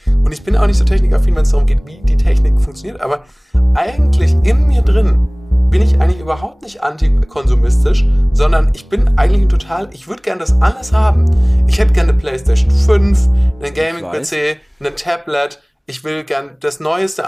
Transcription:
\new Staff \with { instrumentName = "Sub bass" } { \clef bass \time 4/4 \key fis \major \tempo 4 = 69 fis,,16 r16 gis,,16 ais,,16 fis,,8 eis,,8 r16 fis,,16 gis,,8 r4 | b,,16 r16 cis,16 dis,16 b,,8 ais,,8 r16 b,,16 cis,8 r4 | fis,,16 r16 gis,,16 ais,,16 fis,,8 eis,,8 r16 fis,,16 gis,,8 r4 | b,,16 r16 cis,16 dis,16 b,,8 ais,,8 r16 b,,16 cis,8 b,,8 r8 | }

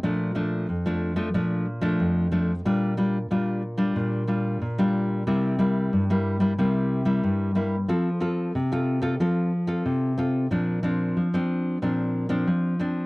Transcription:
\new Staff \with { instrumentName = "Nylon-string guitar" } { \time 4/4 \key bes \major \tempo 4 = 92 << { <f a d'>8 <f a d'>8 r16 <f a d'>8 <f a d'>16 <f a d'>8 r16 <f a d'>8. <f a d'>16 r16 | <g d' f'>8 <g d' f'>16 r16 <g d' f'>8 r16 <g d' f'>8. <g d' f'>8 r16 <g d' f'>8. | <g bes e'>8 <g bes e'>8. <g bes e'>8 <g bes e'>16 <g bes e'>8. <g bes e'>8. <g bes e'>16 r16 | <c' f' a'>16 r16 <c' f' a'>8 r16 <c' f' a'>8 <c' f' a'>16 <c' f' a'>8 r16 <c' f' a'>8. <c' f' a'>8 |
<f c' d'>8 <f c' d'>8. <f c' d'>8. <f c' d'>8. <f c' d'>8. <f c' d'>8 | } \\ { bes,4 f,4 bes,4 f,4 | bes,4 bes,4 bes,4 bes,4 | c4 g,4 c4 g,4 | f4 c4 f4 c4 |
bes,4 f4 bes,4 f4 | } >> }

